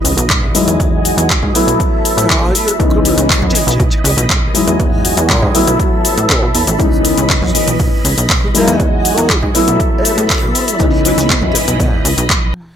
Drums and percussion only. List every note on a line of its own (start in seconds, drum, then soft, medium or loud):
0.05 open hi-hat loud
0.05 shaker medium
0.18 closed hi-hat medium
0.18 shaker soft
0.30 kick loud
0.30 clap loud
0.30 closed hi-hat medium
0.30 shaker soft
0.55 open hi-hat medium
0.55 shaker medium
0.68 closed hi-hat medium
0.68 shaker soft
0.80 kick loud
0.80 closed hi-hat medium
0.80 shaker soft
1.05 open hi-hat loud
1.05 shaker medium
1.18 closed hi-hat medium
1.18 shaker soft
1.30 kick loud
1.30 clap loud
1.30 closed hi-hat medium
1.30 shaker soft
1.43 kick medium
1.55 open hi-hat loud
1.55 shaker medium
1.68 closed hi-hat medium
1.68 shaker soft
1.80 kick loud
1.80 closed hi-hat medium
1.80 shaker soft
2.05 open hi-hat loud
2.05 shaker medium
2.18 closed hi-hat medium
2.18 shaker soft
2.30 kick loud
2.30 clap loud
2.30 closed hi-hat medium
2.30 shaker soft
2.55 open hi-hat medium
2.55 shaker medium
2.68 closed hi-hat medium
2.68 shaker soft
2.80 kick loud
2.80 closed hi-hat soft
2.80 shaker soft
3.05 open hi-hat loud
3.05 shaker medium
3.18 closed hi-hat medium
3.18 shaker soft
3.30 kick loud
3.30 clap loud
3.30 closed hi-hat medium
3.30 shaker soft
3.42 kick medium
3.55 open hi-hat loud
3.55 shaker medium
3.68 closed hi-hat medium
3.68 shaker soft
3.80 kick loud
3.80 closed hi-hat medium
3.80 shaker soft
4.05 open hi-hat loud
4.05 shaker medium
4.18 closed hi-hat medium
4.18 shaker soft
4.30 kick loud
4.30 clap loud
4.30 closed hi-hat medium
4.30 shaker soft
4.55 open hi-hat loud
4.55 shaker medium
4.68 closed hi-hat medium
4.68 shaker soft
4.80 kick loud
4.80 closed hi-hat soft
4.80 shaker soft
5.05 open hi-hat loud
5.05 shaker medium
5.17 closed hi-hat medium
5.17 shaker soft
5.30 kick loud
5.30 clap loud
5.30 closed hi-hat medium
5.30 shaker soft
5.42 kick medium
5.55 open hi-hat medium
5.55 shaker medium
5.67 closed hi-hat medium
5.67 shaker soft
5.80 kick loud
5.80 closed hi-hat medium
5.80 shaker soft
6.05 open hi-hat loud
6.05 shaker medium
6.18 closed hi-hat medium
6.18 shaker soft
6.30 kick loud
6.30 clap loud
6.30 closed hi-hat soft
6.30 shaker soft
6.55 open hi-hat medium
6.55 shaker medium
6.67 closed hi-hat medium
6.67 shaker soft
6.80 kick loud
6.80 closed hi-hat soft
6.80 shaker soft
7.05 open hi-hat loud
7.05 shaker medium
7.18 closed hi-hat medium
7.18 shaker soft
7.30 kick loud
7.30 clap loud
7.30 closed hi-hat medium
7.30 shaker soft
7.42 kick medium
7.55 open hi-hat medium
7.55 shaker medium
7.68 closed hi-hat medium
7.68 shaker soft
7.80 kick loud
7.80 closed hi-hat medium
7.80 shaker soft
8.05 open hi-hat loud
8.05 shaker medium
8.18 closed hi-hat medium
8.18 shaker soft
8.30 kick loud
8.30 clap loud
8.30 closed hi-hat soft
8.30 shaker soft
8.55 open hi-hat medium
8.55 shaker medium
8.68 closed hi-hat medium
8.68 shaker soft
8.80 kick loud
8.80 closed hi-hat medium
8.80 shaker soft
9.05 open hi-hat loud
9.05 shaker medium
9.18 closed hi-hat medium
9.18 shaker soft
9.30 kick loud
9.30 clap loud
9.30 closed hi-hat medium
9.30 shaker soft
9.43 kick medium
9.55 open hi-hat medium
9.55 shaker medium
9.68 closed hi-hat medium
9.68 shaker soft
9.80 kick loud
9.80 closed hi-hat medium
9.80 shaker soft
10.05 open hi-hat loud
10.05 shaker medium
10.18 closed hi-hat medium
10.18 shaker soft
10.30 kick loud
10.30 clap loud
10.30 closed hi-hat medium
10.30 shaker soft
10.55 open hi-hat medium
10.55 shaker medium
10.68 closed hi-hat medium
10.68 shaker soft
10.80 kick loud
10.80 closed hi-hat medium
10.80 shaker soft
11.05 open hi-hat loud
11.05 shaker medium
11.18 closed hi-hat medium
11.18 shaker soft
11.30 kick loud
11.30 clap loud
11.30 closed hi-hat medium
11.30 shaker soft
11.42 kick medium
11.55 open hi-hat medium
11.55 shaker medium
11.68 closed hi-hat medium
11.68 shaker soft
11.80 kick loud
11.80 closed hi-hat medium
11.80 shaker soft
12.05 open hi-hat loud
12.05 shaker medium
12.18 closed hi-hat medium
12.18 shaker soft
12.30 kick loud
12.30 clap loud
12.30 closed hi-hat medium
12.30 shaker soft